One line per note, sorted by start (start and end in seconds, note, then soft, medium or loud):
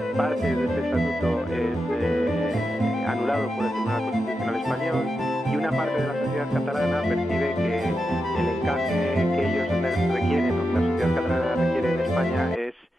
0.00 0.12 A2 soft
0.00 0.14 A3 soft
0.00 0.35 A3 soft
0.00 0.36 C4 soft
0.00 0.14 E4 soft
0.00 0.36 E4 soft
0.00 0.14 B4 soft
0.00 0.14 C5 soft
0.14 0.22 A2 soft
0.14 0.38 A2 soft
0.14 0.41 C4 soft
0.14 0.41 A4 soft
0.14 0.27 C5 medium
0.28 0.34 D5 medium
0.36 2.48 G#3 soft
0.36 0.66 B3 soft
0.36 2.49 D4 soft
0.36 2.50 E4 soft
0.41 0.65 E2 soft
0.41 0.49 E2 soft
0.41 0.66 E4 soft
0.41 0.66 B4 soft
0.41 0.54 E5 medium
0.55 0.68 B4 soft
0.67 0.75 E2 soft
0.67 0.92 E2 soft
0.67 0.95 D4 soft
0.67 0.95 G#4 soft
0.67 0.81 C5 medium
0.82 0.94 D5 medium
0.94 1.02 E2 soft
0.94 1.19 E2 soft
0.94 1.21 B3 soft
0.94 1.22 E4 soft
0.94 1.21 B4 soft
0.94 1.21 E5 medium
1.21 1.29 E2 soft
1.21 1.45 E2 soft
1.21 1.48 D4 soft
1.21 1.48 G#4 soft
1.21 1.35 D5 medium
1.36 1.42 C5 medium
1.47 1.55 E2 soft
1.47 1.72 E2 soft
1.47 1.73 B3 soft
1.47 1.73 E4 soft
1.47 1.73 B4 soft
1.47 1.60 B4 medium
1.61 1.67 A4 medium
1.74 1.82 E2 soft
1.74 1.99 E2 soft
1.74 2.01 D4 soft
1.74 2.02 D4 soft
1.74 2.01 G#4 soft
1.88 1.94 G#4 medium
2.01 2.09 E2 soft
2.01 2.25 E2 soft
2.01 2.28 B3 soft
2.01 2.28 E4 soft
2.01 2.29 B4 medium
2.01 2.28 B4 soft
2.27 2.35 E2 soft
2.27 2.52 E2 soft
2.27 2.54 D4 soft
2.27 2.55 D4 soft
2.27 2.55 G#4 soft
2.27 2.55 D5 medium
2.49 4.60 A3 soft
2.49 4.61 C4 soft
2.49 4.61 E4 soft
2.53 2.78 A2 soft
2.53 2.61 A2 soft
2.53 2.79 A3 soft
2.53 2.79 E4 soft
2.53 2.79 C5 soft
2.53 2.59 F5 medium
2.58 2.80 E5 medium
2.80 2.88 A2 soft
2.80 3.05 A2 soft
2.80 3.07 C4 soft
2.80 3.08 C4 soft
2.80 3.08 A4 soft
2.80 2.95 F5 medium
2.94 3.09 G5 medium
3.06 3.15 A2 medium
3.06 3.31 A2 soft
3.06 3.34 A3 soft
3.06 3.34 E4 soft
3.06 3.35 C5 soft
3.06 3.35 F5 medium
3.33 3.58 A2 soft
3.33 3.42 A2 soft
3.33 3.60 C4 soft
3.33 3.61 A4 soft
3.33 3.47 E5 medium
3.48 3.62 G5 medium
3.59 3.68 A2 soft
3.59 3.84 A2 soft
3.59 3.84 A3 soft
3.59 3.85 E4 soft
3.59 3.85 C5 soft
3.59 3.73 A5 medium
3.73 3.86 B5 medium
3.86 4.10 A2 soft
3.86 3.94 A2 soft
3.86 4.13 C4 soft
3.86 4.14 A4 soft
3.86 4.01 A5 medium
3.99 4.11 G5 medium
4.12 4.21 A2 soft
4.12 4.37 A2 soft
4.12 4.40 A3 soft
4.12 4.40 E4 soft
4.12 4.40 C5 soft
4.12 4.18 F5 medium
4.27 4.33 E5 medium
4.39 4.47 A2 medium
4.39 4.63 A2 soft
4.39 4.66 C4 soft
4.39 4.65 C4 soft
4.39 4.66 A4 soft
4.39 4.52 F5 medium
4.52 4.64 G5 medium
4.61 6.71 A3 soft
4.61 6.72 C4 soft
4.61 6.72 E4 soft
4.61 4.70 A5 medium
4.66 4.90 C3 soft
4.66 4.74 C3 medium
4.66 4.91 C4 soft
4.66 4.91 E4 soft
4.66 4.91 C5 soft
4.79 4.91 E5 medium
4.92 5.00 C3 soft
4.92 5.16 C3 soft
4.92 5.19 A3 soft
4.92 5.19 C4 soft
4.92 5.20 A4 soft
4.92 5.05 F5 medium
5.06 5.18 G5 medium
5.18 5.27 C3 soft
5.18 5.43 C3 soft
5.18 5.46 C4 soft
5.18 5.45 E4 soft
5.18 5.46 C5 soft
5.18 5.44 A5 medium
5.44 5.53 C3 soft
5.44 5.69 C3 soft
5.44 5.72 A3 soft
5.44 5.72 C4 soft
5.44 5.72 A4 soft
5.44 5.58 G5 medium
5.59 5.65 F5 medium
5.71 5.79 C3 medium
5.71 5.96 C3 soft
5.71 5.97 C4 soft
5.71 5.96 E4 soft
5.71 5.97 C5 soft
5.71 5.86 E5 medium
5.85 6.11 D5 medium
5.98 6.22 C3 soft
5.98 6.07 C3 soft
5.98 6.25 A3 soft
5.98 6.25 C4 soft
5.98 6.25 A4 soft
6.12 6.25 C5 medium
6.24 6.48 C3 soft
6.24 6.33 C3 medium
6.24 6.51 C4 soft
6.24 6.51 E4 soft
6.24 6.51 C5 soft
6.51 6.75 C3 soft
6.51 6.59 C3 medium
6.51 6.78 A3 soft
6.51 6.78 C4 soft
6.51 6.78 A4 soft
6.73 7.02 F3 soft
6.73 7.78 A3 soft
6.73 7.78 D4 soft
6.73 7.02 D4 soft
6.73 7.79 F4 soft
6.77 6.86 F2 medium
6.77 7.01 F2 soft
6.77 7.02 F4 soft
6.77 7.05 D5 medium
7.03 7.28 F2 soft
7.03 7.13 F2 soft
7.03 7.30 A3 soft
7.03 7.30 F4 soft
7.03 7.30 A4 soft
7.03 7.16 E5 medium
7.17 7.23 F5 medium
7.29 7.54 F2 soft
7.29 7.38 F2 medium
7.29 7.57 F3 soft
7.29 7.57 D4 soft
7.29 7.57 F4 soft
7.29 7.56 E5 medium
7.56 7.80 F2 soft
7.56 7.65 F2 medium
7.56 7.84 A3 soft
7.56 7.83 F4 soft
7.56 7.83 A4 soft
7.56 7.69 D5 medium
7.70 7.82 F5 medium
7.78 8.83 C4 soft
7.78 8.84 E4 soft
7.78 8.85 G4 soft
7.82 8.07 E2 soft
7.82 7.91 E2 medium
7.82 8.08 G3 soft
7.82 8.07 E4 soft
7.82 8.08 C5 soft
7.82 7.88 G5 medium
7.96 8.22 A5 medium
8.09 8.33 E2 soft
8.09 8.18 E2 medium
8.09 8.36 C4 soft
8.09 8.36 G4 soft
8.09 8.37 G4 soft
8.23 8.37 B5 medium
8.35 8.43 E2 medium
8.35 8.60 E2 soft
8.35 8.63 G3 soft
8.35 8.63 E4 soft
8.35 8.63 C5 soft
8.35 8.62 A5 medium
8.62 8.70 E2 medium
8.62 8.87 E2 soft
8.62 8.89 C4 soft
8.62 8.89 G4 soft
8.62 8.90 G4 soft
8.62 8.75 G5 medium
8.76 8.90 E5 medium
8.85 9.90 C4 soft
8.85 9.91 D4 soft
8.85 9.91 A4 soft
8.89 8.97 F2 medium
8.89 9.13 F2 soft
8.89 9.15 A3 medium
8.89 9.14 D4 soft
8.89 9.14 C5 soft
8.89 9.15 D5 medium
9.16 9.24 F2 medium
9.16 9.40 F2 soft
9.16 9.43 C4 soft
9.16 9.43 F4 soft
9.16 9.42 A4 soft
9.16 9.22 E5 medium
9.30 9.44 F5 medium
9.42 9.50 F2 medium
9.42 9.66 F2 soft
9.42 9.70 A3 soft
9.42 9.69 D4 soft
9.42 9.69 C5 soft
9.42 9.68 E5 medium
9.69 9.77 F2 medium
9.69 9.93 F2 soft
9.69 9.96 C4 soft
9.69 9.96 F4 soft
9.69 9.95 A4 soft
9.69 9.82 D5 medium
9.83 9.97 E5 medium
9.91 10.96 B3 soft
9.91 10.97 D4 soft
9.91 10.98 G4 soft
9.95 10.19 F2 soft
9.95 10.03 F2 medium
9.95 10.20 G3 soft
9.95 10.20 D4 soft
9.95 10.20 F4 soft
9.95 10.09 F5 medium
10.09 10.39 G5 medium
10.21 10.30 F2 medium
10.21 10.46 F2 soft
10.21 10.49 B3 medium
10.21 10.48 F4 soft
10.21 10.49 G4 soft
10.38 10.52 E5 medium
10.48 10.57 F2 medium
10.48 10.73 F2 soft
10.48 10.75 G3 soft
10.48 10.75 D4 medium
10.48 10.75 F4 soft
10.48 10.77 G4 medium
10.74 10.83 F2 medium
10.74 11.00 F2 soft
10.74 11.02 B3 soft
10.74 11.02 F4 soft
10.74 11.01 G4 soft
10.74 11.04 A4 medium
10.97 12.03 C4 soft
10.97 11.26 E4 medium
10.97 12.04 G4 soft
10.97 11.26 G4 medium
11.01 11.10 E2 medium
11.01 11.26 E2 soft
11.01 11.26 E4 medium
11.01 11.31 B4 medium
11.28 11.36 E2 soft
11.28 11.53 E2 soft
11.28 11.55 C4 soft
11.28 11.55 E4 soft
11.28 11.55 G4 soft
11.28 11.45 C5 medium
11.43 11.56 D5 medium
11.54 11.63 E2 medium
11.54 11.80 E2 soft
11.54 11.81 E4 soft
11.54 11.82 E4 soft
11.54 11.82 G4 soft
11.54 11.82 C5 medium
11.81 11.89 E2 soft
11.81 12.06 E2 soft
11.81 12.08 C4 soft
11.81 12.09 E4 soft
11.81 12.09 G4 soft
11.81 11.95 B4 medium
11.97 12.09 C5 medium
12.05 12.16 F2 medium
12.05 12.56 C4 soft
12.05 12.56 F4 soft
12.05 12.34 F4 soft
12.05 12.56 A4 soft
12.05 12.33 C5 soft
12.09 12.33 F2 soft
12.09 12.34 A3 soft
12.09 12.22 D5 medium
12.23 12.29 E5 medium
12.34 12.42 F2 medium
12.34 12.56 F2 soft
12.34 12.56 C4 soft
12.34 12.56 A4 soft
12.34 12.43 F5 medium
12.51 12.56 E5 medium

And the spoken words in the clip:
parte de este estatuto es eh, anulado por el Tribunal Constitucional Español y una parte de la sociedad catalana percibe que el encaje que ellos requieren o que la sociedad catalana requiere en España es